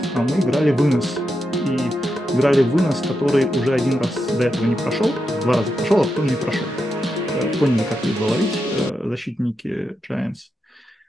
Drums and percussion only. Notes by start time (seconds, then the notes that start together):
0.03 snare, closed hi-hat
0.16 cross-stick, closed hi-hat
0.28 open hi-hat
0.41 closed hi-hat
0.53 snare, closed hi-hat
0.78 cross-stick, open hi-hat
0.91 closed hi-hat
1.03 snare, closed hi-hat
1.16 cross-stick
1.28 open hi-hat
1.41 closed hi-hat
1.53 snare, closed hi-hat
1.66 closed hi-hat
1.78 open hi-hat
1.91 closed hi-hat
2.03 snare, closed hi-hat
2.16 cross-stick, closed hi-hat
2.28 open hi-hat
2.41 closed hi-hat
2.53 snare, closed hi-hat
2.78 cross-stick, open hi-hat
2.91 closed hi-hat
3.03 snare, closed hi-hat
3.28 cross-stick, open hi-hat
3.41 closed hi-hat
3.53 snare, closed hi-hat
3.66 closed hi-hat
3.78 open hi-hat
3.91 closed hi-hat
4.03 snare, closed hi-hat
4.16 cross-stick, closed hi-hat
4.28 open hi-hat
4.41 closed hi-hat
4.53 snare, closed hi-hat
4.78 open hi-hat
4.91 closed hi-hat
5.03 snare, closed hi-hat
5.16 cross-stick
5.28 open hi-hat
5.41 closed hi-hat
5.53 snare, closed hi-hat
5.66 closed hi-hat
5.78 open hi-hat
5.91 closed hi-hat
6.03 snare, closed hi-hat
6.16 cross-stick, closed hi-hat
6.28 open hi-hat
6.41 closed hi-hat
6.53 snare, closed hi-hat
6.78 cross-stick, open hi-hat
6.91 closed hi-hat
7.03 snare, closed hi-hat
7.16 closed hi-hat
7.28 cross-stick, open hi-hat
7.41 closed hi-hat
7.53 snare, closed hi-hat
7.66 closed hi-hat
7.78 open hi-hat
7.91 closed hi-hat
8.03 snare, closed hi-hat, tambourine
8.16 closed hi-hat
8.28 snare, open hi-hat, tambourine
8.41 closed hi-hat, tambourine
8.53 snare, closed hi-hat, tambourine
8.78 snare, open hi-hat, tambourine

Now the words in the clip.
А мы играли вынос. И играли вынос, который уже один раз до этого не прошел, то есть два раза прошел, а потом не прошел. Э, поняли, как Рида ловить э, защитники Giants.